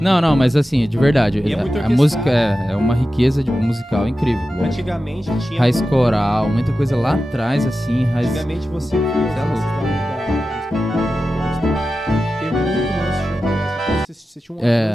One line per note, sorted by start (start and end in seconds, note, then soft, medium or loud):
0.00 0.47 E5 medium
0.27 0.47 E1 medium
0.27 0.37 D3 medium
0.27 0.37 A3 medium
0.27 0.38 D4 medium
0.27 0.37 E4 medium
0.73 0.93 A1 medium
0.96 1.61 E1 medium
0.96 1.05 E3 medium
0.96 1.06 A3 medium
0.96 1.06 C#4 medium
0.96 1.06 E4 medium
1.64 1.84 D2 medium
1.64 1.73 D3 medium
1.64 1.74 A3 medium
1.64 1.74 D4 medium
1.64 1.74 F4 medium
1.64 1.71 D5 medium
1.77 2.09 F5 medium
2.09 2.75 A1 medium
2.09 2.20 D3 medium
2.09 2.20 A3 medium
2.09 2.20 D4 medium
2.09 2.20 F4 medium
2.09 2.22 G5 medium
2.35 2.69 A5 medium
2.71 3.01 F5 medium
2.78 3.43 D2 medium
2.78 2.87 D3 medium
2.78 2.88 A3 medium
2.78 2.88 D4 medium
2.78 2.88 F4 medium
3.47 3.66 G1 medium
3.47 3.56 D3 medium
3.47 3.56 G3 medium
3.47 3.56 A#3 medium
3.47 3.56 D4 medium
3.47 3.56 A4 medium
3.52 3.61 D5 medium
3.62 3.92 F5 medium
3.91 4.57 D2 medium
3.91 4.01 D3 medium
3.91 4.01 G3 medium
3.91 4.01 A#3 medium
3.91 4.01 D4 medium
3.91 4.01 A4 medium
3.91 4.04 G5 medium
4.17 4.48 A5 medium
4.49 4.80 F5 medium
4.58 5.24 G1 medium
4.58 4.68 D3 medium
4.58 4.69 G3 medium
4.58 4.69 A#3 medium
4.58 4.69 D4 medium
4.58 4.70 A4 medium
5.26 5.47 A1 medium
5.26 5.36 E3 medium
5.26 5.36 A3 medium
5.26 5.36 C#4 medium
5.26 5.37 E4 medium
5.26 5.34 A4 medium
5.39 5.71 C#5 medium
5.72 6.37 E1 medium
5.72 5.82 E3 medium
5.72 5.82 A3 medium
5.72 5.83 C#4 medium
5.72 5.83 E4 medium
5.72 6.05 D5 medium
6.07 6.18 C#5 medium
6.19 6.40 E5 medium
6.40 7.05 A1 medium
6.40 6.50 E3 medium
6.40 6.50 A3 medium
6.40 6.50 C#4 medium
6.40 6.51 E4 medium
6.40 6.83 C#5 medium
6.88 8.42 D5 medium
7.08 7.28 D2 medium
7.08 7.18 D3 medium
7.08 7.18 F3 medium
7.08 7.18 A3 medium
7.08 7.19 D4 medium
7.08 7.19 E4 medium
7.54 8.19 A1 medium
7.54 7.63 D3 medium
7.54 7.63 F3 medium
7.54 7.63 A3 medium
7.54 7.64 D4 medium
7.54 7.64 E4 medium
8.22 8.88 D2 medium
8.22 8.32 D3 medium
8.22 8.31 F3 medium
8.22 8.32 A3 medium
8.22 8.32 D4 medium
8.22 8.32 E4 medium
8.90 9.10 D2 medium
8.90 9.08 D3 medium
8.90 9.08 A3 medium
8.90 9.09 D4 medium
8.90 9.09 F#4 medium
8.90 9.79 F#4 medium
8.90 9.02 A4 medium
8.90 9.01 D5 medium
8.90 9.04 D5 medium
9.04 9.79 A4 medium
9.04 9.38 E5 medium
9.04 9.35 E5 medium
9.12 9.79 A1 medium
9.12 9.22 D3 medium
9.12 9.23 A3 medium
9.12 9.23 D4 medium
9.12 9.23 F#4 medium
9.37 9.47 D5 medium
9.37 9.49 D5 medium
9.59 9.80 C#5 medium
9.59 9.82 C#5 medium
9.80 10.01 G1 medium
9.80 9.90 D3 medium
9.80 9.90 G3 medium
9.80 9.90 D4 medium
9.80 9.90 G4 medium
9.80 10.16 G4 medium
9.80 10.16 A4 soft
9.80 10.13 D5 medium
9.80 10.17 D5 medium
10.15 10.69 G4 medium
10.15 10.69 A4 medium
10.15 10.47 E5 medium
10.15 10.48 E5 medium
10.27 10.46 D2 medium
10.27 10.36 D3 medium
10.27 10.36 G3 medium
10.27 10.37 D4 medium
10.27 10.37 G4 medium
10.50 10.60 F#5 medium
10.50 10.61 F#5 medium
10.71 10.91 A1 medium
10.71 10.88 E3 medium
10.71 10.88 A3 medium
10.71 10.89 C#4 medium
10.71 10.89 E4 medium
10.71 10.95 A4 medium
10.71 10.96 C#5 medium
10.71 10.80 E5 medium
10.71 10.81 E5 medium
10.88 10.94 F#5 soft
10.88 10.96 F#5 medium
10.93 11.59 E1 medium
10.93 11.03 E3 medium
10.93 11.03 A3 medium
10.93 11.03 C#4 medium
10.93 11.03 E4 medium
10.93 11.59 A4 medium
10.93 11.60 C#5 medium
10.93 11.37 E5 medium
10.93 11.38 E5 medium
11.40 11.60 F#5 medium
11.40 11.62 F#5 medium
11.61 11.81 D2 medium
11.61 11.71 D3 medium
11.61 11.71 A3 medium
11.61 11.72 D4 medium
11.61 11.72 E4 medium
11.61 12.49 A4 medium
11.61 11.72 E5 medium
11.61 11.74 E5 medium
11.74 12.07 D5 medium
11.74 12.07 E5 medium
11.74 12.06 G5 medium
11.74 12.09 G5 medium
12.07 12.27 A1 medium
12.07 12.16 D3 medium
12.07 12.17 A3 medium
12.07 12.17 D4 medium
12.07 12.17 E4 medium
12.07 12.50 D5 medium
12.07 12.50 E5 medium
12.07 12.39 A5 medium
12.07 12.40 A5 medium
12.50 12.72 B1 medium
12.50 12.68 B2 medium
12.50 12.68 D3 medium
12.50 12.69 B3 medium
12.50 12.69 C#4 medium
12.50 12.69 F#4 medium
12.50 12.63 D5 medium
12.50 12.62 F#5 medium
12.50 12.64 F#5 medium
12.55 12.63 C#5 medium
12.63 13.39 C#5 medium
12.63 13.39 D5 medium
12.63 12.95 G5 medium
12.63 12.99 G5 medium
12.73 13.40 F#1 medium
12.73 12.83 B2 medium
12.73 12.83 D3 medium
12.73 12.83 B3 medium
12.73 12.84 C#4 medium
12.73 12.84 F#4 medium
12.97 13.19 F#5 medium
12.97 13.20 F#5 medium
13.19 13.30 E5 medium
13.19 13.33 E5 medium
13.42 13.62 G1 medium
13.42 13.51 G3 medium
13.42 13.52 B3 medium
13.42 13.52 E4 medium
13.42 14.05 D5 medium
13.42 13.74 F#5 medium
13.42 13.76 F#5 medium
13.46 13.77 B4 medium
13.77 14.05 B4 medium
13.77 14.05 E5 medium
13.77 14.05 G5 medium
13.87 14.05 D2 medium
13.87 13.96 G3 medium
13.87 13.97 B3 medium
13.87 13.97 E4 medium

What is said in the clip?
Não, não, mas assim, de verdade. E é a- muito a música é, é uma riqueza de musical incrível, lógico. Antigamente tinha Raiz muito... coral, muita coisa É. lá atrás, assim, raiz. Antigamente você via os Cê é lances da, da música da, da igreja pentecostal ter muito lance de orquestra. Então você, você tinha um É.